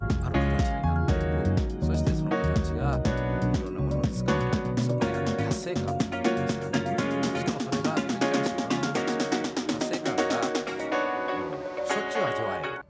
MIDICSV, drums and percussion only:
0, 0, Header, 1, 2, 480
1, 0, Start_track
1, 0, Tempo, 491803
1, 1057, Time_signature, 4, 2, 24, 8
1, 12508, End_track
2, 0, Start_track
2, 0, Title_t, "Drums"
2, 95, Note_on_c, 9, 38, 64
2, 98, Note_on_c, 9, 36, 103
2, 193, Note_off_c, 9, 38, 0
2, 196, Note_off_c, 9, 36, 0
2, 576, Note_on_c, 9, 36, 116
2, 576, Note_on_c, 9, 38, 67
2, 673, Note_off_c, 9, 36, 0
2, 673, Note_off_c, 9, 38, 0
2, 1056, Note_on_c, 9, 36, 100
2, 1057, Note_on_c, 9, 38, 70
2, 1154, Note_off_c, 9, 36, 0
2, 1155, Note_off_c, 9, 38, 0
2, 1178, Note_on_c, 9, 42, 55
2, 1275, Note_off_c, 9, 42, 0
2, 1416, Note_on_c, 9, 42, 62
2, 1513, Note_off_c, 9, 42, 0
2, 1534, Note_on_c, 9, 36, 113
2, 1536, Note_on_c, 9, 38, 68
2, 1632, Note_off_c, 9, 36, 0
2, 1633, Note_off_c, 9, 38, 0
2, 1655, Note_on_c, 9, 42, 47
2, 1753, Note_off_c, 9, 42, 0
2, 1897, Note_on_c, 9, 42, 71
2, 1994, Note_off_c, 9, 42, 0
2, 2016, Note_on_c, 9, 38, 75
2, 2019, Note_on_c, 9, 36, 100
2, 2114, Note_off_c, 9, 38, 0
2, 2117, Note_off_c, 9, 36, 0
2, 2139, Note_on_c, 9, 42, 49
2, 2237, Note_off_c, 9, 42, 0
2, 2379, Note_on_c, 9, 42, 69
2, 2476, Note_off_c, 9, 42, 0
2, 2496, Note_on_c, 9, 38, 79
2, 2497, Note_on_c, 9, 36, 111
2, 2594, Note_off_c, 9, 38, 0
2, 2595, Note_off_c, 9, 36, 0
2, 2618, Note_on_c, 9, 42, 44
2, 2715, Note_off_c, 9, 42, 0
2, 2858, Note_on_c, 9, 42, 65
2, 2956, Note_off_c, 9, 42, 0
2, 2977, Note_on_c, 9, 38, 79
2, 2978, Note_on_c, 9, 36, 108
2, 3074, Note_off_c, 9, 38, 0
2, 3075, Note_off_c, 9, 36, 0
2, 3098, Note_on_c, 9, 42, 57
2, 3196, Note_off_c, 9, 42, 0
2, 3335, Note_on_c, 9, 42, 66
2, 3432, Note_off_c, 9, 42, 0
2, 3456, Note_on_c, 9, 36, 115
2, 3457, Note_on_c, 9, 38, 80
2, 3553, Note_off_c, 9, 36, 0
2, 3554, Note_off_c, 9, 38, 0
2, 3576, Note_on_c, 9, 42, 47
2, 3674, Note_off_c, 9, 42, 0
2, 3818, Note_on_c, 9, 42, 70
2, 3916, Note_off_c, 9, 42, 0
2, 3939, Note_on_c, 9, 38, 81
2, 3941, Note_on_c, 9, 36, 107
2, 4036, Note_off_c, 9, 38, 0
2, 4038, Note_off_c, 9, 36, 0
2, 4060, Note_on_c, 9, 42, 50
2, 4158, Note_off_c, 9, 42, 0
2, 4179, Note_on_c, 9, 38, 82
2, 4276, Note_off_c, 9, 38, 0
2, 4300, Note_on_c, 9, 42, 70
2, 4398, Note_off_c, 9, 42, 0
2, 4417, Note_on_c, 9, 38, 85
2, 4418, Note_on_c, 9, 36, 118
2, 4515, Note_off_c, 9, 36, 0
2, 4515, Note_off_c, 9, 38, 0
2, 4539, Note_on_c, 9, 42, 43
2, 4636, Note_off_c, 9, 42, 0
2, 4657, Note_on_c, 9, 38, 83
2, 4755, Note_off_c, 9, 38, 0
2, 4778, Note_on_c, 9, 42, 69
2, 4875, Note_off_c, 9, 42, 0
2, 4897, Note_on_c, 9, 82, 74
2, 4898, Note_on_c, 9, 36, 107
2, 4898, Note_on_c, 9, 38, 85
2, 4994, Note_off_c, 9, 82, 0
2, 4995, Note_off_c, 9, 36, 0
2, 4995, Note_off_c, 9, 38, 0
2, 5012, Note_on_c, 9, 82, 46
2, 5019, Note_on_c, 9, 42, 60
2, 5110, Note_off_c, 9, 82, 0
2, 5116, Note_off_c, 9, 42, 0
2, 5137, Note_on_c, 9, 82, 53
2, 5139, Note_on_c, 9, 38, 91
2, 5235, Note_off_c, 9, 82, 0
2, 5236, Note_off_c, 9, 38, 0
2, 5256, Note_on_c, 9, 42, 67
2, 5258, Note_on_c, 9, 82, 47
2, 5354, Note_off_c, 9, 42, 0
2, 5355, Note_off_c, 9, 82, 0
2, 5376, Note_on_c, 9, 36, 114
2, 5377, Note_on_c, 9, 82, 67
2, 5378, Note_on_c, 9, 38, 87
2, 5473, Note_off_c, 9, 36, 0
2, 5475, Note_off_c, 9, 82, 0
2, 5476, Note_off_c, 9, 38, 0
2, 5498, Note_on_c, 9, 42, 49
2, 5499, Note_on_c, 9, 82, 43
2, 5595, Note_off_c, 9, 42, 0
2, 5597, Note_off_c, 9, 82, 0
2, 5618, Note_on_c, 9, 38, 89
2, 5620, Note_on_c, 9, 82, 48
2, 5715, Note_off_c, 9, 38, 0
2, 5718, Note_off_c, 9, 82, 0
2, 5734, Note_on_c, 9, 82, 45
2, 5738, Note_on_c, 9, 42, 70
2, 5832, Note_off_c, 9, 82, 0
2, 5835, Note_off_c, 9, 42, 0
2, 5857, Note_on_c, 9, 38, 91
2, 5858, Note_on_c, 9, 82, 78
2, 5859, Note_on_c, 9, 36, 105
2, 5955, Note_off_c, 9, 38, 0
2, 5956, Note_off_c, 9, 36, 0
2, 5956, Note_off_c, 9, 82, 0
2, 5976, Note_on_c, 9, 82, 54
2, 5978, Note_on_c, 9, 42, 51
2, 6074, Note_off_c, 9, 82, 0
2, 6076, Note_off_c, 9, 42, 0
2, 6095, Note_on_c, 9, 38, 93
2, 6193, Note_off_c, 9, 38, 0
2, 6217, Note_on_c, 9, 42, 67
2, 6218, Note_on_c, 9, 82, 48
2, 6314, Note_off_c, 9, 42, 0
2, 6315, Note_off_c, 9, 82, 0
2, 6336, Note_on_c, 9, 36, 114
2, 6336, Note_on_c, 9, 38, 97
2, 6338, Note_on_c, 9, 82, 67
2, 6433, Note_off_c, 9, 36, 0
2, 6433, Note_off_c, 9, 38, 0
2, 6436, Note_off_c, 9, 82, 0
2, 6457, Note_on_c, 9, 42, 43
2, 6462, Note_on_c, 9, 82, 49
2, 6555, Note_off_c, 9, 42, 0
2, 6559, Note_off_c, 9, 82, 0
2, 6576, Note_on_c, 9, 38, 93
2, 6576, Note_on_c, 9, 82, 46
2, 6674, Note_off_c, 9, 38, 0
2, 6674, Note_off_c, 9, 82, 0
2, 6696, Note_on_c, 9, 42, 67
2, 6700, Note_on_c, 9, 82, 51
2, 6794, Note_off_c, 9, 42, 0
2, 6797, Note_off_c, 9, 82, 0
2, 6816, Note_on_c, 9, 36, 105
2, 6816, Note_on_c, 9, 38, 98
2, 6816, Note_on_c, 9, 82, 79
2, 6913, Note_off_c, 9, 36, 0
2, 6913, Note_off_c, 9, 38, 0
2, 6913, Note_off_c, 9, 82, 0
2, 6932, Note_on_c, 9, 82, 44
2, 6937, Note_on_c, 9, 42, 57
2, 7029, Note_off_c, 9, 82, 0
2, 7034, Note_off_c, 9, 42, 0
2, 7056, Note_on_c, 9, 46, 78
2, 7056, Note_on_c, 9, 82, 53
2, 7057, Note_on_c, 9, 38, 98
2, 7153, Note_off_c, 9, 46, 0
2, 7154, Note_off_c, 9, 82, 0
2, 7155, Note_off_c, 9, 38, 0
2, 7175, Note_on_c, 9, 42, 66
2, 7177, Note_on_c, 9, 82, 47
2, 7272, Note_off_c, 9, 42, 0
2, 7275, Note_off_c, 9, 82, 0
2, 7294, Note_on_c, 9, 36, 112
2, 7296, Note_on_c, 9, 38, 102
2, 7299, Note_on_c, 9, 82, 67
2, 7391, Note_off_c, 9, 36, 0
2, 7394, Note_off_c, 9, 38, 0
2, 7396, Note_off_c, 9, 82, 0
2, 7416, Note_on_c, 9, 42, 47
2, 7417, Note_on_c, 9, 38, 100
2, 7419, Note_on_c, 9, 82, 44
2, 7513, Note_off_c, 9, 42, 0
2, 7514, Note_off_c, 9, 38, 0
2, 7516, Note_off_c, 9, 82, 0
2, 7537, Note_on_c, 9, 38, 101
2, 7538, Note_on_c, 9, 46, 72
2, 7539, Note_on_c, 9, 82, 49
2, 7635, Note_off_c, 9, 38, 0
2, 7636, Note_off_c, 9, 46, 0
2, 7636, Note_off_c, 9, 82, 0
2, 7657, Note_on_c, 9, 38, 100
2, 7657, Note_on_c, 9, 42, 70
2, 7657, Note_on_c, 9, 82, 49
2, 7754, Note_off_c, 9, 38, 0
2, 7754, Note_off_c, 9, 42, 0
2, 7755, Note_off_c, 9, 82, 0
2, 7776, Note_on_c, 9, 38, 100
2, 7778, Note_on_c, 9, 36, 105
2, 7782, Note_on_c, 9, 82, 80
2, 7874, Note_off_c, 9, 38, 0
2, 7876, Note_off_c, 9, 36, 0
2, 7880, Note_off_c, 9, 82, 0
2, 7897, Note_on_c, 9, 38, 101
2, 7897, Note_on_c, 9, 82, 52
2, 7898, Note_on_c, 9, 42, 53
2, 7994, Note_off_c, 9, 38, 0
2, 7994, Note_off_c, 9, 82, 0
2, 7996, Note_off_c, 9, 42, 0
2, 8015, Note_on_c, 9, 46, 72
2, 8016, Note_on_c, 9, 38, 100
2, 8112, Note_off_c, 9, 46, 0
2, 8114, Note_off_c, 9, 38, 0
2, 8137, Note_on_c, 9, 38, 109
2, 8138, Note_on_c, 9, 42, 71
2, 8139, Note_on_c, 9, 82, 47
2, 8234, Note_off_c, 9, 38, 0
2, 8235, Note_off_c, 9, 42, 0
2, 8236, Note_off_c, 9, 82, 0
2, 8256, Note_on_c, 9, 36, 119
2, 8256, Note_on_c, 9, 38, 105
2, 8257, Note_on_c, 9, 82, 70
2, 8354, Note_off_c, 9, 36, 0
2, 8354, Note_off_c, 9, 38, 0
2, 8355, Note_off_c, 9, 82, 0
2, 8376, Note_on_c, 9, 38, 103
2, 8376, Note_on_c, 9, 42, 44
2, 8380, Note_on_c, 9, 82, 49
2, 8474, Note_off_c, 9, 38, 0
2, 8474, Note_off_c, 9, 42, 0
2, 8477, Note_off_c, 9, 82, 0
2, 8495, Note_on_c, 9, 82, 48
2, 8496, Note_on_c, 9, 38, 103
2, 8497, Note_on_c, 9, 46, 81
2, 8593, Note_off_c, 9, 82, 0
2, 8594, Note_off_c, 9, 38, 0
2, 8595, Note_off_c, 9, 46, 0
2, 8617, Note_on_c, 9, 38, 100
2, 8617, Note_on_c, 9, 42, 69
2, 8617, Note_on_c, 9, 82, 49
2, 8715, Note_off_c, 9, 38, 0
2, 8715, Note_off_c, 9, 42, 0
2, 8715, Note_off_c, 9, 82, 0
2, 8735, Note_on_c, 9, 82, 78
2, 8736, Note_on_c, 9, 36, 112
2, 8737, Note_on_c, 9, 38, 108
2, 8833, Note_off_c, 9, 82, 0
2, 8834, Note_off_c, 9, 36, 0
2, 8835, Note_off_c, 9, 38, 0
2, 8852, Note_on_c, 9, 82, 47
2, 8857, Note_on_c, 9, 38, 106
2, 8858, Note_on_c, 9, 42, 57
2, 8950, Note_off_c, 9, 82, 0
2, 8955, Note_off_c, 9, 38, 0
2, 8955, Note_off_c, 9, 42, 0
2, 8975, Note_on_c, 9, 46, 77
2, 8977, Note_on_c, 9, 38, 107
2, 8977, Note_on_c, 9, 82, 54
2, 9073, Note_off_c, 9, 46, 0
2, 9075, Note_off_c, 9, 38, 0
2, 9075, Note_off_c, 9, 82, 0
2, 9094, Note_on_c, 9, 42, 66
2, 9096, Note_on_c, 9, 38, 108
2, 9096, Note_on_c, 9, 82, 49
2, 9192, Note_off_c, 9, 42, 0
2, 9193, Note_off_c, 9, 82, 0
2, 9194, Note_off_c, 9, 38, 0
2, 9214, Note_on_c, 9, 36, 111
2, 9216, Note_on_c, 9, 38, 110
2, 9218, Note_on_c, 9, 82, 69
2, 9312, Note_off_c, 9, 36, 0
2, 9314, Note_off_c, 9, 38, 0
2, 9316, Note_off_c, 9, 82, 0
2, 9336, Note_on_c, 9, 38, 106
2, 9336, Note_on_c, 9, 42, 49
2, 9339, Note_on_c, 9, 82, 45
2, 9433, Note_off_c, 9, 42, 0
2, 9434, Note_off_c, 9, 38, 0
2, 9437, Note_off_c, 9, 82, 0
2, 9455, Note_on_c, 9, 38, 112
2, 9456, Note_on_c, 9, 46, 67
2, 9457, Note_on_c, 9, 82, 48
2, 9553, Note_off_c, 9, 38, 0
2, 9554, Note_off_c, 9, 46, 0
2, 9555, Note_off_c, 9, 82, 0
2, 9573, Note_on_c, 9, 82, 49
2, 9574, Note_on_c, 9, 38, 106
2, 9574, Note_on_c, 9, 42, 74
2, 9671, Note_off_c, 9, 82, 0
2, 9672, Note_off_c, 9, 38, 0
2, 9672, Note_off_c, 9, 42, 0
2, 9695, Note_on_c, 9, 38, 109
2, 9698, Note_on_c, 9, 36, 111
2, 9701, Note_on_c, 9, 82, 79
2, 9792, Note_off_c, 9, 38, 0
2, 9796, Note_off_c, 9, 36, 0
2, 9799, Note_off_c, 9, 82, 0
2, 9815, Note_on_c, 9, 38, 115
2, 9816, Note_on_c, 9, 42, 51
2, 9817, Note_on_c, 9, 82, 55
2, 9912, Note_off_c, 9, 38, 0
2, 9914, Note_off_c, 9, 42, 0
2, 9914, Note_off_c, 9, 82, 0
2, 9932, Note_on_c, 9, 46, 71
2, 9934, Note_on_c, 9, 38, 110
2, 10030, Note_off_c, 9, 46, 0
2, 10032, Note_off_c, 9, 38, 0
2, 10055, Note_on_c, 9, 38, 116
2, 10056, Note_on_c, 9, 42, 73
2, 10059, Note_on_c, 9, 82, 50
2, 10153, Note_off_c, 9, 38, 0
2, 10154, Note_off_c, 9, 42, 0
2, 10157, Note_off_c, 9, 82, 0
2, 10175, Note_on_c, 9, 38, 118
2, 10177, Note_on_c, 9, 82, 70
2, 10272, Note_off_c, 9, 38, 0
2, 10275, Note_off_c, 9, 82, 0
2, 10295, Note_on_c, 9, 38, 115
2, 10295, Note_on_c, 9, 42, 45
2, 10301, Note_on_c, 9, 82, 49
2, 10393, Note_off_c, 9, 38, 0
2, 10393, Note_off_c, 9, 42, 0
2, 10398, Note_off_c, 9, 82, 0
2, 10415, Note_on_c, 9, 82, 48
2, 10417, Note_on_c, 9, 46, 82
2, 10512, Note_off_c, 9, 82, 0
2, 10515, Note_off_c, 9, 46, 0
2, 10536, Note_on_c, 9, 42, 71
2, 10538, Note_on_c, 9, 82, 54
2, 10634, Note_off_c, 9, 42, 0
2, 10635, Note_off_c, 9, 82, 0
2, 12508, End_track
0, 0, End_of_file